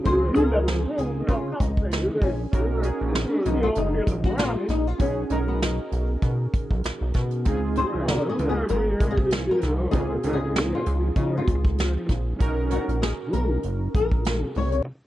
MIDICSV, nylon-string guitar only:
0, 0, Header, 1, 2, 480
1, 0, Start_track
1, 0, Key_signature, -5, "major"
1, 0, Tempo, 617284
1, 47, Time_signature, 4, 2, 24, 8
1, 11529, End_track
2, 0, Start_track
2, 0, Title_t, "Nylon-string guitar"
2, 0, Program_c, 0, 24
2, 47, Note_on_c, 0, 72, 110
2, 274, Note_off_c, 0, 72, 0
2, 277, Note_on_c, 0, 70, 99
2, 627, Note_off_c, 0, 70, 0
2, 627, Note_on_c, 0, 68, 99
2, 731, Note_off_c, 0, 68, 0
2, 760, Note_on_c, 0, 68, 91
2, 986, Note_off_c, 0, 68, 0
2, 1004, Note_on_c, 0, 65, 83
2, 1245, Note_off_c, 0, 65, 0
2, 1248, Note_on_c, 0, 63, 82
2, 1735, Note_on_c, 0, 61, 77
2, 1741, Note_off_c, 0, 63, 0
2, 2179, Note_off_c, 0, 61, 0
2, 2693, Note_on_c, 0, 63, 89
2, 2819, Note_off_c, 0, 63, 0
2, 2822, Note_on_c, 0, 65, 102
2, 2861, Note_off_c, 0, 65, 0
2, 2937, Note_on_c, 0, 63, 90
2, 3303, Note_off_c, 0, 63, 0
2, 3306, Note_on_c, 0, 66, 99
2, 3410, Note_off_c, 0, 66, 0
2, 3414, Note_on_c, 0, 65, 103
2, 3651, Note_off_c, 0, 65, 0
2, 3654, Note_on_c, 0, 63, 94
2, 3789, Note_off_c, 0, 63, 0
2, 3789, Note_on_c, 0, 65, 86
2, 3891, Note_off_c, 0, 65, 0
2, 3893, Note_on_c, 0, 61, 94
2, 4135, Note_on_c, 0, 63, 85
2, 4137, Note_off_c, 0, 61, 0
2, 4174, Note_off_c, 0, 63, 0
2, 4262, Note_on_c, 0, 59, 76
2, 4371, Note_off_c, 0, 59, 0
2, 4375, Note_on_c, 0, 63, 72
2, 4819, Note_off_c, 0, 63, 0
2, 6046, Note_on_c, 0, 72, 98
2, 6290, Note_off_c, 0, 72, 0
2, 6293, Note_on_c, 0, 70, 86
2, 6447, Note_off_c, 0, 70, 0
2, 6450, Note_on_c, 0, 68, 95
2, 6594, Note_off_c, 0, 68, 0
2, 6604, Note_on_c, 0, 68, 89
2, 6753, Note_off_c, 0, 68, 0
2, 6763, Note_on_c, 0, 70, 91
2, 7078, Note_off_c, 0, 70, 0
2, 7081, Note_on_c, 0, 68, 84
2, 7392, Note_off_c, 0, 68, 0
2, 7395, Note_on_c, 0, 70, 86
2, 7705, Note_off_c, 0, 70, 0
2, 7708, Note_on_c, 0, 68, 102
2, 8014, Note_off_c, 0, 68, 0
2, 8032, Note_on_c, 0, 68, 90
2, 8357, Note_on_c, 0, 65, 80
2, 8369, Note_off_c, 0, 68, 0
2, 8676, Note_off_c, 0, 65, 0
2, 8679, Note_on_c, 0, 63, 79
2, 8831, Note_off_c, 0, 63, 0
2, 8845, Note_on_c, 0, 65, 82
2, 9534, Note_off_c, 0, 65, 0
2, 9893, Note_on_c, 0, 66, 74
2, 10124, Note_on_c, 0, 68, 81
2, 10136, Note_off_c, 0, 66, 0
2, 10189, Note_off_c, 0, 68, 0
2, 10365, Note_on_c, 0, 70, 96
2, 10840, Note_off_c, 0, 70, 0
2, 10850, Note_on_c, 0, 70, 101
2, 11223, Note_off_c, 0, 70, 0
2, 11223, Note_on_c, 0, 68, 101
2, 11330, Note_off_c, 0, 68, 0
2, 11333, Note_on_c, 0, 73, 96
2, 11529, Note_off_c, 0, 73, 0
2, 11529, End_track
0, 0, End_of_file